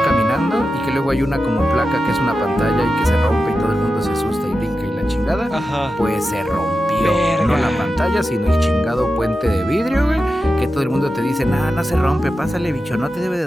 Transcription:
Already playing: E4 C#5
0.09 G2 G#3 C#4 D#4 G#4
0.34 E2 G#3 C#4 D#4 G#4 A#4
0.38 C#4
0.49 B3 G#4
0.59 D#2 D#3 G3 C#4 D#4 A#4
1.09 A#1 G3 C#4 D#4 A#4
1.33 C#4 D#4 A#4 B4
1.58 D#2 D#3 G3 C#4 D#4 G4 A#4 C#5
1.84 C#4 A#4
2.06 A#1 G3 C#4 D#4 A#4
2.33 B3 G#4
2.44 A#3 G4
2.56 G#1 G#2 D#3 G#3 B3 D#4 G#4
2.80 C#4 A#4
3.03 D#2 G#3 B3 D#4 G#4 B4
3.29 A#3 G4
3.52 G#1 G#2 D#3 G#3 B3 D#4 G#4
4.02 D#2 G#3 B3 D#4 G4 G#4
4.28 G#3 B3 D#4 G#4
4.51 G#1 G#2 D#3 G#3 B3 D#4 G#4 B4
5.02 A#1 G#3 B3 D#4 G#4
5.28 G#3 B3 D#4 G#4
5.51 D#2 D#3 G#3 D#4 G#4 A#4
5.99 D#2 G#3 D#4 G#4 A#4
6.25 D#4 G#4 A#4
6.47 E2 E3 G#3 C#4 D#4 G#4 C#5
6.97 G#1 G#3 C#4 D#4 G#4
7.45 D#2 D#3 G#3 B3 D#4 G#4 B4
7.95 D#2 A#3 D#4 G4 A#4
8.21 D#4 G4 A#4 B4
8.45 D#2 D#3 A#3 D#4 G4 A#4 D#5
8.96 A#1 A#3 D#4 G4 A#4 C#5
9.20 D#4 G4 A#4 D#5
9.44 E2 E3 G#3 B3 E4 G#4 E5
9.94 B1 G#3 B3 E4 G#4
10.18 B3 E4 F#4 G#4
10.42 D#2 D#3 G3 C#4 D#4 G4 A#4
10.92 A#1 G3 C#4 D#4 A#4
11.18 C#4 D#4 A#4
11.41 G#1 G#2 D#3 F#3 B3 D#4 G#4 B4
11.92 D#2 F#3 B3 D#4 F#4 G#4
12.18 F#3 B3 D#4 G#4
12.42 G#1 G#2 D#3 G#3 B3 D#4 G#4 B4
12.91 A#1 G#3 B3 D#4 G#4

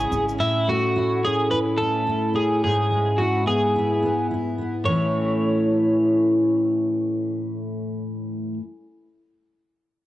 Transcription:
Already playing: C#3 G#3 C#4 E4 G#4
0.11 G#1 C#4, shaker
0.29 shaker
0.38 A2 E4
0.68 A3 F#4
0.96 E4
1.24 C#4 G#4
1.51 E4 B4
1.78 C#4 A4
2.07 E4
2.34 C#4 G#4
2.64 G#2 G#4
2.91 G#3
3.18 E4 F#4
3.46 B3 G#4
3.76 E4
4.03 B3
4.31 E4
4.58 B3
4.84 A2 E3 C#5
4.89 A3 C#4 E4

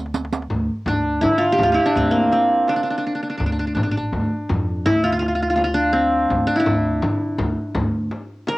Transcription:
Already playing: D2
0.06 darbuka ka
0.14 riq, darbuka tek
0.25 darbuka ka
0.33 riq, darbuka tek
0.42 darbuka ka
0.50 D2, frame drum, darbuka dum
0.69 darbuka ka
0.86 D2 D4, frame drum, darbuka dum
1.05 darbuka ka
1.21 D3 E4, frame drum, darbuka dum
1.38 F4
1.52 G4
1.59 D2, frame drum, darbuka dum
1.63 F4
1.72 E4 F4
1.78 darbuka ka
1.86 D4
1.96 D2 C4, darbuka dum, frame drum
2.11 A#3
2.32 C4, darbuka tek, frame drum
2.67 D4, darbuka tek, frame drum
2.76 D4
2.83 D4, darbuka ka
2.90 D4
2.98 D4
3.04 D4, darbuka ka
3.15 D4
3.23 D4
3.30 D4
3.37 D2 D4, frame drum, darbuka dum
3.46 D4
3.52 D4
3.59 D4, darbuka ka
3.67 D4
3.75 A1 D4, darbuka dum, frame drum
3.83 D4
3.91 D4, darbuka ka
3.97 D4
4.12 D2, frame drum, darbuka dum
4.49 F2, frame drum, darbuka dum
4.68 darbuka ka
4.86 D2 E4, frame drum, darbuka dum
5.04 F4
5.12 F4
5.19 F4, darbuka tek, frame drum
5.28 F4
5.35 F4
5.43 F4
5.50 F4
5.56 F4, darbuka tek, frame drum
5.64 F4
5.74 D4
5.93 C4
6.30 D2, frame drum, darbuka dum
6.47 D4
6.56 E4
6.60 D4
6.66 D2, frame drum, darbuka dum
6.85 darbuka ka
7.02 D3, frame drum, darbuka dum
7.38 D2, frame drum, darbuka dum
7.57 darbuka ka
7.75 D2, frame drum, darbuka dum
8.11 darbuka tek, frame drum
8.47 A#4, darbuka tek, frame drum

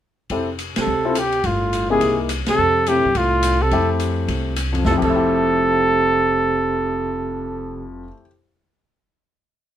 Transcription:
0.30 F1 C4 E4 G4 A4, kick, ride
0.59 hi-hat pedal, ride
0.76 C3, muted upright bass stroke, snare, ride
0.81 A4
0.87 D2
1.05 C4 E4 F4 A4
1.15 C3 G4, cross-stick, hi-hat pedal, ride
1.32 ride
1.44 G1 A2 F4, kick, ride
1.73 hi-hat pedal, ride
1.90 C3 A#3 D#4 E4 G#4
2.01 C2, kick, ride
2.29 cross-stick, hi-hat pedal, ride
2.46 C3 A4, muted upright bass stroke, snare, ride
2.58 F2
2.86 C3 A3 C4 E4 G4, hi-hat pedal, ride
3.05 F#2
3.15 C2 A2 F4, kick, ride
3.43 cross-stick, hi-hat pedal, ride
3.62 C3 A4
3.71 F2 A3 C4 E4 G4, kick, ride
4.00 hi-hat pedal, ride
4.28 C2, kick, ride
4.56 cross-stick, hi-hat pedal, ride
4.72 F2, ride
4.79 F3
4.84 F1 C3 A3 A4, kick, snare
4.91 F2 E4
4.97 F3 G4
5.02 F1 C3 A3 A4, kick, crash
5.10 E4
5.16 G4

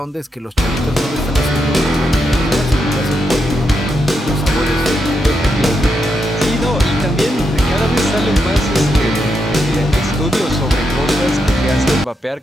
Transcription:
0.58 E1 E2 B2 E3, kick, ride
0.77 E1 E2 B2, ride
0.96 snare, ride
1.16 E1 E2 B2, ride
1.35 D2 D3 A3 D4, kick, ride
1.55 ride
1.75 E1 E2 B2 E3, snare, ride
1.84 snare
1.94 ride
2.13 D2 D3 A3 D4, kick, ride
2.33 E1 E2 B2 E3, kick, snare, ride
2.52 E1 E2 B2, snare, ride
2.72 G1 G2 D3 G3, kick, ride
2.92 ride
3.11 ride
3.30 E1 E2 B2, snare, ride
3.41 snare
3.50 E1 E2 B2, ride
3.69 G1 G2 D3 G3, kick, ride
3.88 G1 G2 D3, snare, ride
4.08 snare, ride
4.27 G1 G2 D3, ride
4.46 E1 E2 B2 E3, kick, ride
4.66 ride
4.85 G1 G2 D3 G3, snare, ride
4.96 snare
5.05 ride
5.24 E2 E3 B3 E4, kick, ride
5.44 G1 G2 D3 G3, kick, snare, ride
5.64 G1 G2 D3, snare, ride
5.83 A1 A2 E3 A3, kick, ride
6.03 ride
6.23 ride
6.41 G1 G2 D3, snare, ride
6.61 G1 G2 D3, snare
6.80 G1 G2 D3 G3, kick, ride
7.00 G1 G2 D3, snare, ride
7.19 snare, ride
7.39 G1 G2 D3, ride
7.58 E1 E2 B2 E3, kick, ride
7.78 ride
7.97 G1 G2 D3 G3, snare, ride
8.17 ride
8.36 E2 E3 B3 E4, kick, ride
8.56 G1 G2 D3 G3, kick, snare, ride
8.75 G1 G2 D3, snare, ride
8.94 A1 A2 E3 A3, kick, ride
9.15 ride
9.35 ride
9.53 G1 G2 D3, snare, ride
9.64 snare
9.72 G1 G2 D3, ride
9.92 G1 G2 D3 G3, kick, ride
10.10 G1 G2 D3, ride
10.33 snare, ride
10.49 G1 G2 D3, ride
10.70 E1 E2 B2 E3, kick, ride
10.90 ride
11.09 G1 G2 D3 G3, snare, ride
11.28 ride
11.47 C2 C3 G3 C4, kick, ride
11.68 snare, ride
11.86 G1 G2 D3 G3, snare, ride

